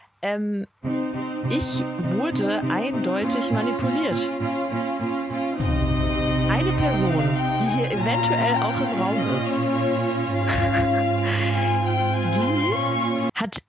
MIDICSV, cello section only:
0, 0, Header, 1, 2, 480
1, 0, Start_track
1, 0, Tempo, 594059
1, 687, Time_signature, 4, 2, 24, 8
1, 10743, End_track
2, 0, Start_track
2, 0, Title_t, "Cello section"
2, 0, Program_c, 0, 48
2, 686, Note_on_c, 0, 48, 39
2, 751, Note_off_c, 0, 48, 0
2, 922, Note_on_c, 0, 48, 38
2, 986, Note_off_c, 0, 48, 0
2, 1162, Note_on_c, 0, 48, 38
2, 1227, Note_off_c, 0, 48, 0
2, 1402, Note_on_c, 0, 48, 35
2, 1467, Note_off_c, 0, 48, 0
2, 1642, Note_on_c, 0, 48, 39
2, 1707, Note_off_c, 0, 48, 0
2, 1886, Note_on_c, 0, 48, 37
2, 1951, Note_off_c, 0, 48, 0
2, 2122, Note_on_c, 0, 48, 39
2, 2187, Note_off_c, 0, 48, 0
2, 2367, Note_on_c, 0, 48, 42
2, 2432, Note_off_c, 0, 48, 0
2, 2605, Note_on_c, 0, 46, 46
2, 2670, Note_off_c, 0, 46, 0
2, 2846, Note_on_c, 0, 46, 50
2, 2910, Note_off_c, 0, 46, 0
2, 3086, Note_on_c, 0, 46, 48
2, 3150, Note_off_c, 0, 46, 0
2, 3326, Note_on_c, 0, 46, 40
2, 3390, Note_off_c, 0, 46, 0
2, 3563, Note_on_c, 0, 46, 45
2, 3628, Note_off_c, 0, 46, 0
2, 3803, Note_on_c, 0, 46, 51
2, 3867, Note_off_c, 0, 46, 0
2, 4043, Note_on_c, 0, 46, 42
2, 4108, Note_off_c, 0, 46, 0
2, 4288, Note_on_c, 0, 46, 38
2, 4353, Note_off_c, 0, 46, 0
2, 4531, Note_on_c, 0, 48, 46
2, 6417, Note_off_c, 0, 48, 0
2, 6447, Note_on_c, 0, 46, 42
2, 8335, Note_off_c, 0, 46, 0
2, 8370, Note_on_c, 0, 44, 44
2, 10256, Note_off_c, 0, 44, 0
2, 10284, Note_on_c, 0, 46, 50
2, 10743, Note_off_c, 0, 46, 0
2, 10743, End_track
0, 0, End_of_file